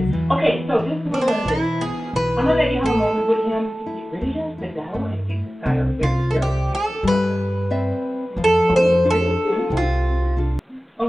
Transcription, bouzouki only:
1.14 D4
1.21 C4
1.28 D4
1.48 E4
1.81 G#4
2.16 B4
2.86 A4
6.03 F4
6.31 A4
6.42 G4
6.75 A4
7.08 B4
8.44 A4
8.76 C5
9.10 A4
9.77 F4

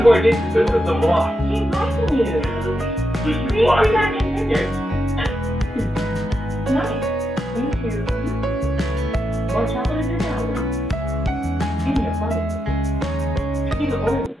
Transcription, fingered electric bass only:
Already playing: C#2
0.14 E2
0.68 E2
1.39 C#2
1.74 D#2
2.08 C#2
2.44 F#1
2.97 A#1
3.50 F#1
4.20 F#1
4.91 F#1
5.26 E1
5.79 G#1
6.32 G#1
7.03 E1
7.38 B1
7.73 A1
8.09 A1
8.62 C#2
9.14 A1
9.85 A1
10.56 B1
10.91 C#2
11.44 E2
11.96 E2
12.67 C#2
13.02 D#2
13.37 C#2
13.73 F#1

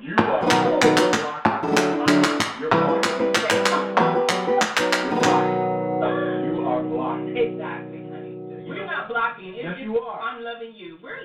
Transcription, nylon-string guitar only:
0.19 muted nylon-string guitar stroke
0.41 D#3 F#3 B3 D#4 B4
0.46 D#3 F#3 B3 D#4 B4
0.50 B2 D#3 F#3 B3 D#4 B4
0.65 F#3 B3 D#4 B4
0.82 B2 D#3 F#3 B3 D#4 B4
0.97 F#3 B3 D#4 B4
1.13 muted nylon-string guitar stroke
1.45 muted nylon-string guitar stroke
1.63 F#3 D4 E4 A4
1.67 F#3 D4 E4 A4
1.71 F#3 D4 E4 A4
1.76 D3 F#3 D4 E4 A4
1.92 D4 E4 A4
2.06 D3 F#3 D4 E4 A4
2.22 E4 A4
2.40 muted nylon-string guitar stroke
2.71 C3 E3 G3 C4 E4 B4
2.88 G3 C4 E4 B4
3.03 G3 C4 E4 B4
3.20 G3 C4 E4 B4
3.36 muted nylon-string guitar stroke
3.51 G3 C4 E4 B4
3.99 E3 F#3 B3 G4 B4
4.15 B3 G4 B4
4.29 F#3 B3 G4 B4
4.47 B3 G4 B4
4.61 muted nylon-string guitar stroke
4.78 F#3 B3 D#4 B4
5.10 D#3 F#3 B3 D#4 B4
5.14 D#3 F#3 B3 D#4 B4
5.19 D#3 F#3 B3 D#4 B4
5.24 B2 D#3 F#3 B3 D#4 B4

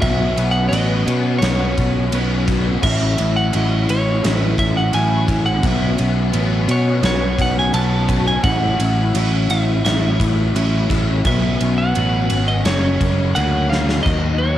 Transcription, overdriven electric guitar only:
0.01 B2 F#3 B3 C#4
0.36 F#3 B3 C#4
0.72 B2 F#3 B3 C#4
1.08 F#3 B3 C#4
2.13 B2 F#3 B3 C#4
2.46 F#3 B3 C#4
2.81 A2 E3 A3 C#4 E4
3.17 A3 C#4 E4
3.50 E3 A3 C#4 E4
3.86 A3 C#4 E4
4.94 E3 A3 C#4 E4
5.28 A3 C#4 E4
5.62 B2 F#3 B3 C#4
5.97 F#3 B3 C#4
6.33 B2 F#3 B3 C#4
6.68 F#3 B3 C#4
7.72 B2 F#3 B3 C#4
8.08 F#3 B3 C#4
8.43 A2 E3 A3 C#4 E4
8.81 A3 C#4 E4
9.17 E3 A3 C#4 E4
9.51 A3 C#4 E4
10.55 E3 A3 C#4 E4
10.90 A3 C#4 E4
11.25 B2 F#3 B3 C#4
11.60 F#3 B3 C#4
11.95 B2 F#3 B3 C#4
12.31 F#3 B3 C#4
12.67 F#2 C#3 F#3 A#3 C#4
13.36 C#3 F#3 A#3 C#4
13.72 F#3 A#3 C#4
14.06 D#3 F#3 A#3 D#4

